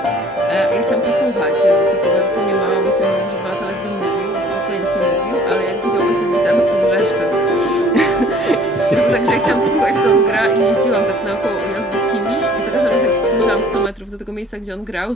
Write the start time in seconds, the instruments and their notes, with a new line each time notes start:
0.04 bouzouki A2 F3 D4 E4, felt piano F5
0.22 bouzouki F3 D4 E4
0.37 bouzouki A2 F3 D4, felt piano D5
0.41 bouzouki E4
0.54 bouzouki A2 F3 D4 E4, felt piano D5
0.71 bouzouki A2 F3 D4 E4, felt piano A#4
0.87 bouzouki F3 D4 E4, felt piano C5
1.03 bouzouki G2 D3 A#3 D4, felt piano D5
1.22 bouzouki D3 A#3 D4
1.36 bouzouki G2 D3 A#3 D4, felt piano A#4
1.53 bouzouki G2 D3 A#3 D4, felt piano A#4
1.70 bouzouki G2 D3 A#3 D4, felt piano G4
1.86 bouzouki D3 A#3 D4, felt piano A#4
2.03 bouzouki G2 E3 C4 E4, felt piano C5
2.19 bouzouki E3 C4 E4
2.31 felt piano A4
2.36 bouzouki G2 E3 C4 E4, felt piano G4
2.52 bouzouki G2 E3 C4 E4, felt piano G4
2.68 bouzouki G2 E3 C4 E4, felt piano A#4
2.85 bouzouki E3 C4 E4, felt piano C5
3.01 bouzouki A2 D3 A3 F4, felt piano D5
3.18 bouzouki D3 A3 F4
3.36 bouzouki A2 D3 A3 F4
3.52 bouzouki A2 D3 A3 F4
3.69 bouzouki A2 D3 A3 F4
3.85 bouzouki D3 A3 F4
4.01 bouzouki G2 E3 C4 E4, felt piano G4
4.18 bouzouki E3 C4 E4
4.34 bouzouki G2 E3 C4 E4, felt piano E5
4.50 bouzouki G2 E3 C4 E4, felt piano E5
4.67 bouzouki G2 E3 C4 E4
4.83 bouzouki C4 E4, felt piano D5
4.87 bouzouki E3
5.00 bouzouki G2 F3 C4 F4, felt piano C5
5.18 bouzouki F3 C4 F4
5.33 bouzouki G2 F3 C4 F4, felt piano A#4
5.50 bouzouki G2 F3 C4 F4, felt piano A4
5.67 bouzouki G2 F3 C4 F4
5.82 bouzouki F3 C4 F4, felt piano G4
5.98 bouzouki G2 D3 A#3 F4, felt piano F4
6.14 bouzouki D3 A#3 F4
6.32 bouzouki G2 D3 A#3 F4, felt piano D5
6.48 bouzouki G2 D3 A#3 F4, felt piano D5
6.58 felt piano D5
6.65 bouzouki G2 D3 A#3 F4
6.71 felt piano D5
6.81 bouzouki D3 A#3 F4, felt piano A#4
6.97 bouzouki A2 E3 C4 E4, felt piano A4
7.14 bouzouki E3 C4 E4
7.31 bouzouki A2 E3 C4 E4, felt piano G4
7.47 bouzouki A2 E3 C4 E4, felt piano F4
7.63 bouzouki A2 E3 C4 E4, felt piano F4
7.79 bouzouki E3 C4 E4, felt piano E4
7.97 bouzouki G2 D3 C4 E4, felt piano G4
8.13 bouzouki D3 C4 E4
8.31 bouzouki G2 D3 C4 E4, felt piano E5
8.46 bouzouki G2 D3 C4 E4, felt piano E5
8.62 bouzouki G2 D3 C4 E4
8.79 bouzouki D3 C4 E4, felt piano D5
8.95 bouzouki A2 D3 A3 G4, felt piano D5
9.11 bouzouki D3 A3 G4
9.28 bouzouki A2 D3 A3 G4, felt piano A5
9.44 bouzouki A2 D3 A3 G4, felt piano A5
9.61 bouzouki A2 D3 A3 G4
9.78 bouzouki D3 A3 G4, felt piano G5
9.94 bouzouki C3 E3 A3 G4, felt piano G4
10.11 bouzouki E3 A3 G4
10.27 bouzouki C3 E3 A3 G4, felt piano E5
10.43 bouzouki C3 E3 A3 G4, felt piano E5
10.60 bouzouki C3 E3 A3 G4, felt piano D5
10.75 bouzouki E3 A3 G4, felt piano C5
10.92 bouzouki A2 F3 D4 E4, felt piano D5
11.10 bouzouki F3 D4 E4
11.26 bouzouki A2 F3 D4 E4
11.43 bouzouki A2 F3 D4 E4
11.58 bouzouki A2 F3 D4 E4
11.75 bouzouki F3 D4 E4
11.91 bouzouki G2 E3 C4 E4, felt piano G4
12.08 bouzouki E3 C4 E4
12.25 bouzouki G2 E3 C4 E4, felt piano E5
12.41 bouzouki G2 E3 C4 E4, felt piano E5
12.57 bouzouki G2 E3 C4 E4
12.73 bouzouki E3 C4 E4, felt piano D5
12.91 bouzouki G2 F3 C4 F4, felt piano C5
13.07 bouzouki F3 C4 F4, felt piano C5
13.23 bouzouki G2 F3 C4 F4, felt piano A#4
13.40 bouzouki G2 F3 C4 F4, felt piano A4
13.57 bouzouki G2 F3 C4 F4
13.73 bouzouki F3 C4 F4, felt piano G4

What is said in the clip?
E, ja chciałam posłuchać. Córka była zupełnie mała, mój syn miał może dwa lata, ledwie mówił, w ogóle prawie nic nie mówił, ale jak widział ojca z gitarą, to wrzeszczał. To było tak, że ja chciałam posłuchać, co on gra i jeździłam tak naokoło jazdowskimi i za każdym razem, jak się zbliżałam 100 metrów do tego miejsca, gdzie on grał